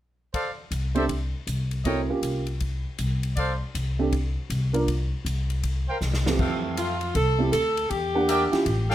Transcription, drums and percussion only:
0.34 kick, ride
0.71 hi-hat pedal, ride
0.95 ride
1.09 kick, ride
1.47 hi-hat pedal, ride
1.71 ride
1.85 kick, ride
2.23 hi-hat pedal, ride
2.47 ride
2.60 kick, ride
2.98 hi-hat pedal, ride
3.23 ride
3.37 kick, ride
3.75 hi-hat pedal, ride
4.12 kick, ride
4.50 hi-hat pedal, ride
4.74 ride
4.88 kick, ride
5.26 hi-hat pedal, ride
5.50 ride
5.63 kick, ride
6.01 snare, hi-hat pedal
6.14 snare
6.26 snare
6.39 kick, crash
6.77 hi-hat pedal, ride
7.01 ride
7.15 kick, ride
7.53 hi-hat pedal, ride
7.77 ride
7.90 kick, ride
8.29 hi-hat pedal, ride
8.53 snare, ride
8.66 kick, ride
8.90 snare

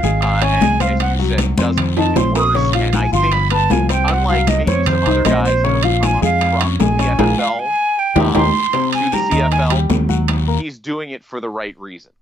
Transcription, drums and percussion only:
0.03 high bongo, short guiro
0.22 high bongo, high conga, high timbale, long guiro
0.42 high conga, high timbale
0.61 high bongo, low bongo, high conga, short guiro
0.80 high bongo, high conga, high timbale, short guiro
1.00 high bongo, high conga, high timbale, long guiro
1.20 high bongo, high conga
1.38 high bongo, high conga, high timbale, short guiro
1.58 high bongo, high conga, short guiro
1.77 high bongo, high conga, low conga, high timbale, long guiro
1.97 high conga, high timbale
2.16 high bongo, low bongo, high conga, high timbale, short guiro
2.35 high bongo, high conga, low timbale, short guiro
2.54 high bongo, high conga, long guiro
2.73 high bongo, high conga, high timbale
2.93 high bongo, high conga, high timbale, short guiro
3.13 high bongo, short guiro
3.32 high bongo, high conga, high timbale, long guiro
3.50 high conga, high timbale
3.70 high bongo, low bongo, high conga, low timbale, short guiro
3.89 high bongo, high timbale, short guiro
4.08 high bongo, high conga, high timbale, long guiro
4.28 high bongo, high conga
4.47 high bongo, high conga, high timbale, short guiro
4.67 high bongo, high conga, short guiro
4.86 high bongo, high conga, low conga, high timbale, long guiro
5.06 high conga, high timbale
5.25 high bongo, low bongo, high conga, high timbale, low timbale, short guiro
5.45 high bongo, high conga, short guiro
5.65 high bongo, high conga, long guiro
5.83 high bongo, high conga, high timbale
6.03 high bongo, high conga, high timbale, short guiro
6.22 high bongo, short guiro
6.41 high bongo, high conga, high timbale, long guiro
6.61 high conga, high timbale
6.80 high bongo, low bongo, high conga, low timbale, short guiro
6.99 high bongo, high timbale, short guiro
7.19 high bongo, high conga, high timbale, long guiro
8.16 high bongo, high conga, high timbale, long guiro
8.35 high bongo, high conga, high timbale, long guiro
8.73 high bongo, high conga, high timbale, long guiro
8.93 high conga, high timbale
9.12 high bongo, high conga, short guiro
9.31 high timbale, short guiro
9.51 high bongo, high conga, high timbale, long guiro
9.70 high conga, high timbale
9.90 high bongo, low bongo, high conga, low timbale, short guiro
10.09 high conga, short guiro
10.28 high bongo, high conga, high timbale, long guiro
10.48 high bongo, high conga

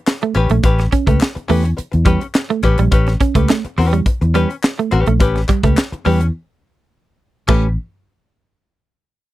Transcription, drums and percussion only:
0.07 snare, clap
0.22 closed hi-hat
0.34 closed hi-hat
0.50 closed hi-hat
0.63 kick, closed hi-hat
0.79 snare, closed hi-hat
0.92 kick, closed hi-hat
1.07 kick, closed hi-hat
1.20 snare, clap
1.37 closed hi-hat
1.49 open hi-hat
1.65 closed hi-hat
1.78 closed hi-hat
1.93 closed hi-hat
2.06 kick, closed hi-hat
2.21 closed hi-hat
2.35 snare, clap
2.50 closed hi-hat
2.63 kick, closed hi-hat
2.78 closed hi-hat
2.92 kick, closed hi-hat
3.07 snare, closed hi-hat
3.20 kick, closed hi-hat
3.35 kick, closed hi-hat
3.49 snare, clap
3.65 closed hi-hat
3.78 open hi-hat
3.93 closed hi-hat
4.06 kick, closed hi-hat
4.22 closed hi-hat
4.35 closed hi-hat
4.51 closed hi-hat
4.63 snare, clap
4.79 closed hi-hat
4.91 closed hi-hat
5.06 closed hi-hat
5.20 kick, closed hi-hat
5.36 snare, closed hi-hat
5.49 kick, clap, closed hi-hat
5.63 kick, closed hi-hat
5.77 snare, clap
5.93 closed hi-hat
6.05 open hi-hat
6.21 closed hi-hat
7.48 kick, clap, crash

